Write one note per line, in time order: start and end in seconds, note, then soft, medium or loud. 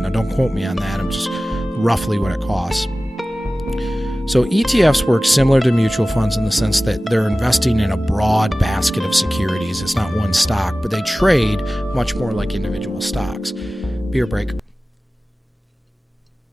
0.00 0.57 F1 loud
0.00 0.32 F3 medium
0.00 0.33 A3 medium
0.00 0.33 C4 medium
0.00 0.33 E4 medium
0.00 0.33 A4 medium
0.00 0.73 E5 loud
0.53 0.88 F3 medium
0.53 0.88 A3 medium
0.53 0.88 C4 medium
0.53 0.88 E4 medium
0.53 0.89 A4 medium
0.76 1.15 E1 loud
0.76 1.26 D5 medium
1.01 2.43 F3 medium
1.01 2.43 A3 medium
1.01 2.44 C4 medium
1.01 2.44 E4 medium
1.01 2.44 A4 medium
1.26 2.66 C5 loud
1.51 1.69 F1 medium
1.99 2.08 A1 soft
2.21 2.60 A1 loud
2.70 3.09 G1 medium
2.70 2.84 A4 medium
3.19 4.60 A#4 medium
3.45 3.62 F1 loud
3.66 4.44 E1 loud
3.66 4.20 G3 medium
3.66 4.20 A#3 medium
3.66 4.20 C4 medium
3.66 4.20 E4 medium
3.66 4.20 A#4 medium
4.40 4.75 G3 medium
4.40 4.75 A#3 medium
4.40 4.75 C4 medium
4.40 4.75 E4 medium
4.40 4.76 A4 medium
4.64 5.02 E1 medium
4.64 5.57 C5 medium
4.88 6.30 G3 medium
4.88 6.31 A#3 medium
4.88 6.31 C4 medium
4.88 6.31 E4 medium
4.88 4.96 A4 medium
4.97 6.34 A#4 medium
5.38 5.56 F1 medium
5.62 7.06 E5 loud
5.87 5.95 G1 soft
6.09 6.48 G1 medium
6.56 6.96 A1 loud
6.56 7.35 G3 medium
6.56 7.35 A3 medium
6.56 7.36 C#4 medium
6.56 7.36 E4 medium
6.56 7.36 A4 medium
7.07 8.51 E5 loud
7.32 7.49 C#2 medium
7.53 8.32 D2 loud
7.53 8.07 F3 medium
7.53 8.07 A3 medium
7.53 8.07 C4 medium
7.53 8.07 D4 medium
7.53 8.07 A4 medium
8.27 8.62 F3 medium
8.27 8.62 A3 medium
8.27 8.62 C4 medium
8.27 8.63 D4 medium
8.27 8.63 G4 medium
8.51 8.89 C2 loud
8.51 9.00 D5 loud
8.76 10.17 F3 medium
8.76 10.18 A3 medium
8.76 10.18 C4 medium
8.76 10.18 D4 medium
8.76 10.18 A4 medium
9.00 9.44 C5 medium
9.25 9.43 D2 medium
9.49 9.61 C5 loud
9.73 9.82 E2 soft
9.96 10.35 E2 medium
9.96 10.93 D5 loud
10.44 10.83 D2 medium
10.94 11.19 E5 medium
11.19 11.36 F1 medium
11.19 14.28 D5 medium
11.40 12.19 G1 loud
11.40 11.94 G3 medium
11.40 11.94 A#3 medium
11.40 11.94 D4 medium
11.40 11.94 F4 medium
11.40 11.95 A4 medium
12.14 12.49 G3 medium
12.14 12.49 A#3 medium
12.14 12.49 D4 medium
12.14 12.50 F4 medium
12.14 12.50 A4 medium
12.38 12.77 F1 medium
12.63 14.05 G3 medium
12.63 14.05 A#3 medium
12.63 14.05 D4 medium
12.63 14.05 F4 medium
12.63 14.05 C5 loud
13.12 13.30 G1 medium
13.61 13.69 A#1 soft
13.83 14.22 A#1 medium
14.31 14.60 A1 loud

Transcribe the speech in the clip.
Now don't quote me on that. I'm just roughly what it costs. So ETFs work similar to mutual funds in the sense that they're investing in a broad basket of securities. It's not one stock, but they trade much more like individual stocks. Beer break.